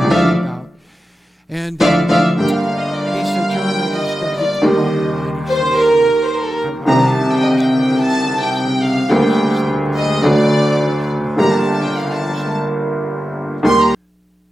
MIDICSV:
0, 0, Header, 1, 5, 480
1, 0, Start_track
1, 0, Key_signature, -2, "minor"
1, 0, Tempo, 566572
1, 93, Time_signature, 4, 2, 24, 8
1, 2974, Tempo, 560224
1, 8254, Tempo, 567644
1, 11869, End_track
2, 0, Start_track
2, 0, Title_t, "Violin section"
2, 0, Program_c, 0, 48
2, 86, Note_on_c, 0, 77, 78
2, 89, Note_on_c, 0, 76, 75
2, 90, Note_on_c, 0, 74, 79
2, 241, Note_off_c, 0, 77, 0
2, 243, Note_off_c, 0, 74, 0
2, 243, Note_off_c, 0, 76, 0
2, 1528, Note_on_c, 0, 76, 80
2, 1529, Note_on_c, 0, 77, 83
2, 1530, Note_on_c, 0, 74, 91
2, 1686, Note_off_c, 0, 76, 0
2, 1686, Note_off_c, 0, 77, 0
2, 1687, Note_off_c, 0, 74, 0
2, 1776, Note_on_c, 0, 74, 76
2, 1776, Note_on_c, 0, 76, 79
2, 1778, Note_on_c, 0, 77, 78
2, 1930, Note_off_c, 0, 74, 0
2, 1930, Note_off_c, 0, 76, 0
2, 1931, Note_off_c, 0, 77, 0
2, 2015, Note_on_c, 0, 79, 82
2, 2127, Note_off_c, 0, 79, 0
2, 2130, Note_on_c, 0, 77, 74
2, 2373, Note_off_c, 0, 77, 0
2, 2376, Note_on_c, 0, 75, 78
2, 2496, Note_off_c, 0, 75, 0
2, 2503, Note_on_c, 0, 74, 78
2, 2617, Note_on_c, 0, 77, 77
2, 2619, Note_off_c, 0, 74, 0
2, 2975, Note_off_c, 0, 77, 0
2, 2977, Note_on_c, 0, 79, 86
2, 3337, Note_off_c, 0, 79, 0
2, 3345, Note_on_c, 0, 75, 77
2, 3676, Note_off_c, 0, 75, 0
2, 3708, Note_on_c, 0, 74, 73
2, 3944, Note_off_c, 0, 74, 0
2, 3947, Note_on_c, 0, 75, 71
2, 4425, Note_off_c, 0, 75, 0
2, 4654, Note_on_c, 0, 72, 90
2, 4879, Note_off_c, 0, 72, 0
2, 4892, Note_on_c, 0, 70, 101
2, 5304, Note_off_c, 0, 70, 0
2, 5306, Note_on_c, 0, 72, 80
2, 5384, Note_off_c, 0, 72, 0
2, 5392, Note_on_c, 0, 70, 78
2, 5465, Note_off_c, 0, 70, 0
2, 5465, Note_on_c, 0, 69, 71
2, 5539, Note_on_c, 0, 70, 81
2, 5540, Note_off_c, 0, 69, 0
2, 5616, Note_off_c, 0, 70, 0
2, 5860, Note_on_c, 0, 82, 91
2, 5969, Note_off_c, 0, 82, 0
2, 5987, Note_on_c, 0, 81, 78
2, 6221, Note_off_c, 0, 81, 0
2, 6229, Note_on_c, 0, 79, 94
2, 6340, Note_on_c, 0, 75, 80
2, 6342, Note_off_c, 0, 79, 0
2, 6457, Note_off_c, 0, 75, 0
2, 6463, Note_on_c, 0, 79, 81
2, 6818, Note_off_c, 0, 79, 0
2, 6820, Note_on_c, 0, 81, 105
2, 7150, Note_off_c, 0, 81, 0
2, 7176, Note_on_c, 0, 79, 87
2, 7526, Note_on_c, 0, 77, 76
2, 7533, Note_off_c, 0, 79, 0
2, 7764, Note_on_c, 0, 79, 74
2, 7768, Note_off_c, 0, 77, 0
2, 8250, Note_off_c, 0, 79, 0
2, 8492, Note_on_c, 0, 75, 85
2, 8716, Note_off_c, 0, 75, 0
2, 8725, Note_on_c, 0, 74, 103
2, 9456, Note_off_c, 0, 74, 0
2, 9702, Note_on_c, 0, 82, 97
2, 9813, Note_off_c, 0, 82, 0
2, 9820, Note_on_c, 0, 81, 84
2, 10061, Note_off_c, 0, 81, 0
2, 10064, Note_on_c, 0, 79, 88
2, 10184, Note_off_c, 0, 79, 0
2, 10193, Note_on_c, 0, 77, 74
2, 10309, Note_off_c, 0, 77, 0
2, 10310, Note_on_c, 0, 81, 74
2, 10666, Note_off_c, 0, 81, 0
2, 11624, Note_on_c, 0, 84, 98
2, 11729, Note_off_c, 0, 84, 0
2, 11740, Note_on_c, 0, 82, 83
2, 11869, Note_off_c, 0, 82, 0
2, 11869, End_track
3, 0, Start_track
3, 0, Title_t, "Bandoneon"
3, 0, Program_c, 1, 23
3, 93, Note_on_c, 1, 76, 87
3, 93, Note_on_c, 1, 77, 88
3, 94, Note_on_c, 1, 74, 92
3, 245, Note_off_c, 1, 76, 0
3, 245, Note_off_c, 1, 77, 0
3, 246, Note_off_c, 1, 74, 0
3, 1540, Note_on_c, 1, 77, 83
3, 1541, Note_on_c, 1, 74, 83
3, 1541, Note_on_c, 1, 76, 75
3, 1693, Note_off_c, 1, 74, 0
3, 1693, Note_off_c, 1, 76, 0
3, 1693, Note_off_c, 1, 77, 0
3, 1785, Note_on_c, 1, 74, 81
3, 1785, Note_on_c, 1, 77, 81
3, 1788, Note_on_c, 1, 76, 80
3, 1935, Note_off_c, 1, 74, 0
3, 1935, Note_off_c, 1, 77, 0
3, 1937, Note_off_c, 1, 76, 0
3, 11869, End_track
4, 0, Start_track
4, 0, Title_t, "Upright piano"
4, 0, Program_c, 2, 0
4, 37, Note_on_c, 2, 37, 68
4, 95, Note_off_c, 2, 37, 0
4, 96, Note_on_c, 2, 50, 86
4, 96, Note_on_c, 2, 52, 91
4, 96, Note_on_c, 2, 53, 102
4, 247, Note_off_c, 2, 50, 0
4, 247, Note_off_c, 2, 52, 0
4, 247, Note_off_c, 2, 53, 0
4, 1528, Note_on_c, 2, 52, 83
4, 1529, Note_on_c, 2, 53, 72
4, 1530, Note_on_c, 2, 50, 80
4, 1686, Note_off_c, 2, 50, 0
4, 1686, Note_off_c, 2, 52, 0
4, 1686, Note_off_c, 2, 53, 0
4, 1771, Note_on_c, 2, 52, 68
4, 1772, Note_on_c, 2, 50, 74
4, 1773, Note_on_c, 2, 53, 78
4, 1927, Note_off_c, 2, 50, 0
4, 1927, Note_off_c, 2, 52, 0
4, 1928, Note_off_c, 2, 53, 0
4, 2002, Note_on_c, 2, 50, 52
4, 2017, Note_on_c, 2, 55, 47
4, 2021, Note_on_c, 2, 31, 57
4, 2022, Note_on_c, 2, 43, 64
4, 2025, Note_on_c, 2, 58, 49
4, 2039, Note_on_c, 2, 67, 60
4, 3834, Note_off_c, 2, 50, 0
4, 3842, Note_off_c, 2, 55, 0
4, 3844, Note_off_c, 2, 31, 0
4, 3844, Note_off_c, 2, 43, 0
4, 3846, Note_off_c, 2, 58, 0
4, 3852, Note_off_c, 2, 67, 0
4, 3923, Note_on_c, 2, 51, 69
4, 3932, Note_on_c, 2, 55, 58
4, 3939, Note_on_c, 2, 39, 64
4, 3946, Note_on_c, 2, 58, 54
4, 3957, Note_on_c, 2, 67, 66
4, 5756, Note_off_c, 2, 55, 0
4, 5759, Note_off_c, 2, 39, 0
4, 5760, Note_off_c, 2, 51, 0
4, 5763, Note_off_c, 2, 58, 0
4, 5768, Note_off_c, 2, 67, 0
4, 5838, Note_on_c, 2, 51, 54
4, 5849, Note_on_c, 2, 55, 53
4, 5856, Note_on_c, 2, 36, 75
4, 5857, Note_on_c, 2, 48, 70
4, 5861, Note_on_c, 2, 60, 53
4, 5874, Note_on_c, 2, 67, 65
4, 7666, Note_off_c, 2, 51, 0
4, 7672, Note_off_c, 2, 55, 0
4, 7676, Note_off_c, 2, 36, 0
4, 7676, Note_off_c, 2, 48, 0
4, 7678, Note_off_c, 2, 60, 0
4, 7684, Note_off_c, 2, 67, 0
4, 7756, Note_on_c, 2, 50, 67
4, 7767, Note_on_c, 2, 55, 54
4, 7771, Note_on_c, 2, 38, 70
4, 7779, Note_on_c, 2, 58, 54
4, 7790, Note_on_c, 2, 67, 65
4, 8684, Note_off_c, 2, 55, 0
4, 8686, Note_off_c, 2, 38, 0
4, 8687, Note_off_c, 2, 50, 0
4, 8690, Note_off_c, 2, 58, 0
4, 8696, Note_off_c, 2, 67, 0
4, 8714, Note_on_c, 2, 50, 55
4, 8724, Note_on_c, 2, 54, 51
4, 8726, Note_off_c, 2, 50, 0
4, 8730, Note_on_c, 2, 38, 65
4, 8731, Note_on_c, 2, 50, 62
4, 8736, Note_on_c, 2, 57, 42
4, 8748, Note_on_c, 2, 66, 57
4, 9648, Note_off_c, 2, 54, 0
4, 9651, Note_off_c, 2, 38, 0
4, 9651, Note_off_c, 2, 50, 0
4, 9654, Note_off_c, 2, 57, 0
4, 9660, Note_off_c, 2, 66, 0
4, 9684, Note_on_c, 2, 50, 63
4, 9695, Note_on_c, 2, 55, 50
4, 9700, Note_on_c, 2, 31, 70
4, 9702, Note_on_c, 2, 43, 68
4, 9707, Note_on_c, 2, 58, 54
4, 9717, Note_on_c, 2, 67, 62
4, 11511, Note_off_c, 2, 50, 0
4, 11517, Note_off_c, 2, 55, 0
4, 11519, Note_off_c, 2, 31, 0
4, 11520, Note_off_c, 2, 43, 0
4, 11522, Note_off_c, 2, 58, 0
4, 11528, Note_off_c, 2, 67, 0
4, 11600, Note_on_c, 2, 51, 70
4, 11610, Note_on_c, 2, 55, 59
4, 11613, Note_on_c, 2, 39, 69
4, 11621, Note_on_c, 2, 58, 53
4, 11630, Note_on_c, 2, 67, 64
4, 11869, Note_off_c, 2, 39, 0
4, 11869, Note_off_c, 2, 51, 0
4, 11869, Note_off_c, 2, 55, 0
4, 11869, Note_off_c, 2, 58, 0
4, 11869, Note_off_c, 2, 67, 0
4, 11869, End_track
5, 0, Start_track
5, 0, Title_t, "Upright bass"
5, 0, Program_c, 3, 32
5, 35, Note_on_c, 3, 37, 64
5, 90, Note_off_c, 3, 37, 0
5, 95, Note_on_c, 3, 38, 90
5, 271, Note_off_c, 3, 38, 0
5, 1529, Note_on_c, 3, 38, 78
5, 1712, Note_off_c, 3, 38, 0
5, 1776, Note_on_c, 3, 38, 88
5, 1955, Note_off_c, 3, 38, 0
5, 2016, Note_on_c, 3, 31, 56
5, 3841, Note_off_c, 3, 31, 0
5, 3936, Note_on_c, 3, 39, 64
5, 5758, Note_off_c, 3, 39, 0
5, 5855, Note_on_c, 3, 36, 73
5, 7675, Note_off_c, 3, 36, 0
5, 7768, Note_on_c, 3, 38, 67
5, 8685, Note_off_c, 3, 38, 0
5, 8734, Note_on_c, 3, 38, 64
5, 9653, Note_off_c, 3, 38, 0
5, 9701, Note_on_c, 3, 31, 64
5, 11519, Note_off_c, 3, 31, 0
5, 11612, Note_on_c, 3, 39, 73
5, 11869, Note_off_c, 3, 39, 0
5, 11869, End_track
0, 0, End_of_file